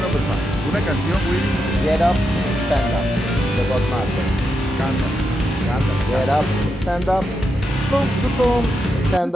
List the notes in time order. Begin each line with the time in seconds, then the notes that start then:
Already playing: A#1 A#2 F3 A#3
0.12 G1 G2 D3 G3, kick, open hi-hat
0.33 G1, kick, open hi-hat
0.54 G1, kick, open hi-hat
0.73 F1, snare, open hi-hat
0.93 G1 G2 D3 G3, open hi-hat
1.13 C1 C2 G2 C3 C5, kick, crash
1.34 C1, open hi-hat
1.46 C5
1.54 C1, snare, open hi-hat
1.75 C1 D#5, kick, open hi-hat
1.95 C1 C2 G2 C3, kick, open hi-hat
2.14 C1 C2 G2 C3 D#5, kick, snare, open hi-hat
2.36 A#1 C2 G2 C3, snare, open hi-hat
2.46 D5
2.55 A#1 A#2 F3 A#3, open hi-hat
2.76 A#1 F5, kick, open hi-hat
2.87 D5
2.96 A#1, open hi-hat
3.16 A#1 D5, snare, open hi-hat
3.28 A#4
3.36 G1 G2 D3 G3 B4, kick, open hi-hat
3.57 G1, kick, open hi-hat
3.77 G1, kick, open hi-hat
3.98 F1, high tom
4.08 snare
4.17 D1 G2 D3 G3, snare
4.28 kick
4.38 C1 C2 G2 C3, kick, ride
4.59 ride
4.80 snare, ride
4.98 D#1 D#2 A#2 D#3, kick, ride
5.20 kick, ride
5.39 C1 C2 G2 C3, kick, ride
5.60 C1 C2 G2, snare, ride
5.79 G1 G2 D3 G3, kick, ride
6.01 kick, ride
6.21 ride
6.31 snare
6.40 G#1 G#2 D#3 G#3, snare, ride
6.62 kick, ride
6.82 kick, ride
7.02 kick, ride
7.22 snare, ride
7.42 C1 C2 G2, kick, ride
7.53 snare
7.62 C1 C2 G2 C3, kick, crash
7.83 ride
7.92 snare
8.03 snare, ride
8.23 D#1 D#2 A#2 D#3, kick, ride
8.44 kick, ride
8.64 C1 C2 G2 C3, kick, ride
8.84 C1 C2 G2, snare, ride
9.04 G1 G2 D3 G3, kick, ride